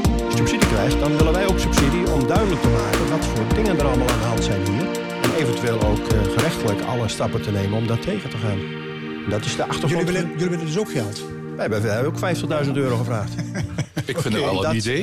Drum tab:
HH |xxxxxxxxxxxxxxox|xxxxxxxxxxxxxxxx|xxxxxxxxxxxxxxxx|----------------|
CP |----x-------x---|----------------|----------------|----------------|
SD |----o-------o---|----o-------o---|----o-------o---|----------------|
BD |o---o---o---o---|o-o-----o-------|--------o-o-----|----------------|

HH |----------------|----------------|
CP |----------------|----------------|
SD |----------------|----------------|
BD |----------------|----------------|